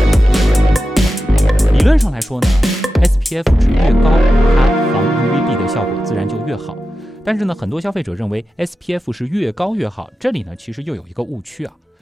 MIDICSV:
0, 0, Header, 1, 4, 480
1, 0, Start_track
1, 0, Key_signature, -6, "minor"
1, 0, Tempo, 416667
1, 152, Time_signature, 4, 2, 24, 8
1, 10984, End_track
2, 0, Start_track
2, 0, Title_t, "Analog synth pad"
2, 0, Program_c, 0, 89
2, 0, Note_on_c, 0, 51, 86
2, 0, Note_on_c, 0, 56, 79
2, 0, Note_on_c, 0, 59, 78
2, 0, Note_on_c, 0, 66, 94
2, 2026, Note_off_c, 0, 51, 0
2, 2026, Note_off_c, 0, 59, 0
2, 2027, Note_off_c, 0, 56, 0
2, 2044, Note_off_c, 0, 66, 0
2, 3992, Note_on_c, 0, 51, 85
2, 3992, Note_on_c, 0, 54, 81
2, 3992, Note_on_c, 0, 58, 77
2, 3992, Note_on_c, 0, 65, 93
2, 8708, Note_off_c, 0, 51, 0
2, 8708, Note_off_c, 0, 54, 0
2, 8708, Note_off_c, 0, 58, 0
2, 8708, Note_off_c, 0, 65, 0
2, 10984, End_track
3, 0, Start_track
3, 0, Title_t, "Wobble bass"
3, 0, Program_c, 1, 39
3, 0, Note_on_c, 1, 32, 97
3, 134, Note_off_c, 1, 32, 0
3, 152, Note_on_c, 1, 32, 100
3, 855, Note_off_c, 1, 32, 0
3, 1112, Note_on_c, 1, 32, 103
3, 1220, Note_off_c, 1, 32, 0
3, 1480, Note_on_c, 1, 32, 102
3, 1814, Note_off_c, 1, 32, 0
3, 1832, Note_on_c, 1, 32, 101
3, 2054, Note_off_c, 1, 32, 0
3, 3992, Note_on_c, 1, 27, 95
3, 5386, Note_off_c, 1, 27, 0
3, 10984, End_track
4, 0, Start_track
4, 0, Title_t, "Drums"
4, 152, Note_on_c, 9, 36, 113
4, 152, Note_on_c, 9, 42, 79
4, 267, Note_off_c, 9, 42, 0
4, 268, Note_off_c, 9, 36, 0
4, 392, Note_on_c, 9, 38, 61
4, 392, Note_on_c, 9, 42, 51
4, 507, Note_off_c, 9, 38, 0
4, 507, Note_off_c, 9, 42, 0
4, 632, Note_on_c, 9, 42, 75
4, 747, Note_off_c, 9, 42, 0
4, 872, Note_on_c, 9, 37, 57
4, 872, Note_on_c, 9, 46, 66
4, 987, Note_off_c, 9, 37, 0
4, 987, Note_off_c, 9, 46, 0
4, 1112, Note_on_c, 9, 38, 122
4, 1112, Note_on_c, 9, 42, 84
4, 1228, Note_off_c, 9, 38, 0
4, 1228, Note_off_c, 9, 42, 0
4, 1352, Note_on_c, 9, 42, 52
4, 1468, Note_off_c, 9, 42, 0
4, 1593, Note_on_c, 9, 42, 76
4, 1708, Note_off_c, 9, 42, 0
4, 1721, Note_on_c, 9, 37, 83
4, 1832, Note_on_c, 9, 46, 94
4, 1836, Note_off_c, 9, 37, 0
4, 1948, Note_off_c, 9, 46, 0
4, 2072, Note_on_c, 9, 42, 84
4, 2073, Note_on_c, 9, 36, 122
4, 2187, Note_off_c, 9, 42, 0
4, 2188, Note_off_c, 9, 36, 0
4, 2312, Note_on_c, 9, 42, 57
4, 2427, Note_off_c, 9, 42, 0
4, 2553, Note_on_c, 9, 42, 81
4, 2668, Note_off_c, 9, 42, 0
4, 2793, Note_on_c, 9, 36, 61
4, 2793, Note_on_c, 9, 37, 59
4, 2793, Note_on_c, 9, 38, 65
4, 2793, Note_on_c, 9, 46, 68
4, 2908, Note_off_c, 9, 36, 0
4, 2908, Note_off_c, 9, 37, 0
4, 2908, Note_off_c, 9, 38, 0
4, 2908, Note_off_c, 9, 46, 0
4, 3033, Note_on_c, 9, 37, 68
4, 3033, Note_on_c, 9, 38, 124
4, 3033, Note_on_c, 9, 42, 86
4, 3148, Note_off_c, 9, 37, 0
4, 3148, Note_off_c, 9, 38, 0
4, 3148, Note_off_c, 9, 42, 0
4, 3273, Note_on_c, 9, 37, 83
4, 3273, Note_on_c, 9, 42, 53
4, 3388, Note_off_c, 9, 37, 0
4, 3388, Note_off_c, 9, 42, 0
4, 3401, Note_on_c, 9, 36, 64
4, 3513, Note_on_c, 9, 42, 82
4, 3516, Note_off_c, 9, 36, 0
4, 3628, Note_off_c, 9, 42, 0
4, 3752, Note_on_c, 9, 46, 97
4, 3868, Note_off_c, 9, 46, 0
4, 3992, Note_on_c, 9, 43, 106
4, 3993, Note_on_c, 9, 36, 101
4, 4108, Note_off_c, 9, 36, 0
4, 4108, Note_off_c, 9, 43, 0
4, 10984, End_track
0, 0, End_of_file